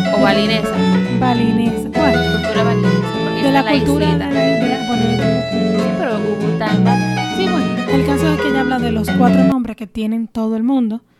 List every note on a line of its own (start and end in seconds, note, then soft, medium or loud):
0.05 0.34 C#4 medium
0.05 0.37 E5 loud
0.15 0.62 C#2 medium
0.15 0.35 C#3 medium
0.15 0.35 E3 medium
0.15 0.36 A3 medium
0.15 0.36 C#4 medium
0.15 0.36 F#4 medium
0.34 0.62 A3 medium
0.34 0.64 C#5 loud
0.45 0.56 C#3 medium
0.45 0.56 E3 medium
0.45 0.56 A3 medium
0.45 0.57 C#4 medium
0.45 0.56 F#4 medium
0.63 0.73 A3 medium
0.63 0.74 C#5 medium
0.73 0.98 F#2 medium
0.73 0.95 B2 medium
0.73 0.91 F#3 medium
0.73 0.95 F#3 medium
0.73 0.95 A3 medium
0.73 0.95 D4 medium
0.73 0.95 F#4 medium
0.73 0.96 A4 medium
0.92 1.21 F#3 medium
0.92 1.23 B4 medium
1.04 1.29 B1 medium
1.04 1.16 B2 medium
1.04 1.16 F#3 medium
1.04 1.16 A3 medium
1.04 1.16 D4 medium
1.04 1.16 F#4 medium
1.22 1.50 F#3 medium
1.22 1.51 A4 medium
1.34 1.60 C#2 medium
1.34 1.55 B2 medium
1.34 1.55 F#3 medium
1.34 1.55 A3 medium
1.34 1.55 D4 medium
1.34 1.55 F#4 medium
1.65 1.90 D2 medium
1.65 1.76 B2 medium
1.65 1.76 F#3 medium
1.65 1.76 A3 medium
1.65 1.76 D4 medium
1.65 1.76 F#4 medium
1.93 2.42 E2 medium
1.93 2.14 E3 medium
1.93 2.14 F#3 medium
1.93 2.15 B3 medium
1.93 2.12 B3 medium
1.93 2.15 E4 medium
1.93 2.15 G#4 medium
1.93 2.15 E5 loud
2.14 2.44 B3 medium
2.14 2.45 F#5 loud
2.24 2.35 E3 medium
2.24 2.35 F#3 medium
2.24 2.35 B3 medium
2.24 2.35 E4 medium
2.24 2.35 G#4 medium
2.44 2.54 C#4 medium
2.44 2.54 E5 medium
2.54 3.01 B1 medium
2.54 2.74 E3 soft
2.54 2.74 F#3 medium
2.54 2.82 G#3 medium
2.54 2.74 B3 medium
2.54 2.74 E4 medium
2.54 2.75 G#4 medium
2.54 2.81 C#5 medium
2.83 2.95 E3 medium
2.83 2.95 F#3 medium
2.83 3.00 G#3 medium
2.83 2.95 B3 medium
2.83 2.95 E4 medium
2.83 2.95 G#4 medium
2.83 3.01 B4 loud
3.02 3.99 E3 medium
3.02 3.98 A4 medium
3.13 3.61 A1 medium
3.13 3.34 C#3 medium
3.13 3.34 E3 medium
3.13 3.34 A3 medium
3.13 3.34 C#4 medium
3.13 3.34 G#4 medium
3.43 3.54 C#3 medium
3.43 3.54 E3 medium
3.43 3.54 A3 medium
3.43 3.55 C#4 medium
3.43 3.55 G#4 medium
3.72 4.21 E2 medium
3.72 3.93 C#3 soft
3.72 3.93 E3 medium
3.72 3.93 A3 medium
3.72 3.93 C#4 medium
3.72 3.93 G#4 medium
4.02 4.13 C#3 medium
4.02 4.14 E3 medium
4.02 4.14 A3 medium
4.02 4.14 C#4 medium
4.02 4.14 G#4 medium
4.31 4.80 A1 medium
4.31 4.52 C#3 medium
4.31 4.53 E3 medium
4.31 4.53 A3 medium
4.31 4.59 C#4 medium
4.31 4.53 C#4 medium
4.31 4.53 G#4 medium
4.31 4.60 E5 medium
4.61 4.73 C#3 medium
4.61 4.73 E3 medium
4.61 4.73 A3 medium
4.61 4.73 C#4 medium
4.61 5.17 C#4 medium
4.61 4.73 G#4 medium
4.61 5.23 F#5 loud
4.91 5.40 E1 medium
4.91 5.12 C#3 medium
4.91 5.12 E3 medium
4.91 5.12 A3 medium
4.91 5.12 C#4 medium
4.91 5.12 G#4 medium
5.19 5.32 C#3 medium
5.19 5.32 E3 medium
5.19 5.32 A3 medium
5.19 5.74 C#4 medium
5.19 5.33 C#4 medium
5.19 5.33 G#4 medium
5.19 5.76 E5 medium
5.51 5.98 F#1 medium
5.51 5.71 C#3 medium
5.51 5.72 E3 medium
5.51 5.72 A3 medium
5.51 5.72 C#4 medium
5.51 5.72 F#4 medium
5.74 5.78 G#3 medium
5.74 5.81 C5 medium
5.78 5.92 C#3 medium
5.78 5.92 E3 medium
5.78 6.58 A3 medium
5.78 5.93 A3 medium
5.78 5.93 C#4 medium
5.78 5.93 F#4 medium
5.78 6.58 C#5 medium
6.10 6.36 G#1 medium
6.10 6.31 C#3 medium
6.10 6.31 E3 medium
6.10 6.31 A3 medium
6.10 6.31 C#4 medium
6.10 6.31 F#4 medium
6.40 6.66 A1 medium
6.40 6.52 C#3 medium
6.40 6.52 E3 medium
6.40 6.52 A3 medium
6.40 6.52 C#4 medium
6.40 6.52 F#4 medium
6.66 7.18 B1 medium
6.66 6.91 B2 medium
6.66 6.91 F#3 medium
6.66 6.72 D#4 medium
6.66 6.77 F#5 medium
6.71 6.91 A3 medium
6.71 6.91 D#4 medium
6.71 6.91 F#4 medium
6.85 7.15 D#4 medium
6.85 7.18 G#5 loud
7.00 7.11 B2 medium
7.00 7.12 F#3 medium
7.00 7.12 A3 medium
7.00 7.12 D#4 medium
7.00 7.12 F#4 medium
7.16 7.47 D#4 medium
7.16 7.48 F#5 loud
7.30 7.77 F#1 medium
7.30 7.50 B2 medium
7.30 7.50 F#3 medium
7.30 7.50 A3 medium
7.30 7.51 D#4 medium
7.30 7.51 F#4 medium
7.47 7.76 B3 medium
7.47 7.76 D#5 loud
7.60 7.71 B2 medium
7.60 7.71 F#3 medium
7.60 7.71 A3 medium
7.60 7.71 D#4 medium
7.60 7.72 F#4 medium
7.77 7.87 B3 medium
7.77 7.87 D#5 medium
7.88 8.37 E2 medium
7.88 8.09 E3 medium
7.88 8.06 G#3 medium
7.88 8.10 B3 medium
7.88 8.10 D4 medium
7.88 8.10 G#4 medium
7.88 8.06 B4 medium
8.08 8.36 G#3 medium
8.08 8.40 C#5 loud
8.18 8.30 E3 medium
8.18 8.30 B3 medium
8.18 8.30 D4 medium
8.18 8.31 G#4 medium
8.37 8.67 G#3 medium
8.37 8.68 B4 medium
8.48 8.74 D2 medium
8.48 8.69 E3 medium
8.48 8.69 B3 medium
8.48 8.69 D4 medium
8.48 8.69 G#4 medium
8.78 9.04 E2 medium
8.78 8.90 E3 medium
8.78 8.90 B3 medium
8.78 8.90 D4 medium
8.78 8.90 G#4 medium
9.08 9.52 F#2 medium
9.08 9.29 C#3 medium
9.08 9.29 E3 medium
9.08 9.29 A3 medium
9.08 9.13 C#4 medium
9.08 9.29 C#4 medium
9.08 9.29 F#4 medium
9.08 9.16 F#5 medium
9.26 9.52 C#4 medium
9.26 9.52 E5 medium
9.38 9.50 C#3 medium
9.38 9.50 E3 medium
9.38 9.50 A3 medium
9.38 9.50 C#4 medium
9.38 9.50 F#4 medium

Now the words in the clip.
O Yo- balinesa. Balinesa. Bueno, Cultura balinesa, porque de está la en cultura islita. de la, de la... Bueno, ella está en Ubud. Sí, pero Ubud está en Bali. Sí, bueno. El caso es que ella habla de los cuatro nombres que tienen todo el mundo,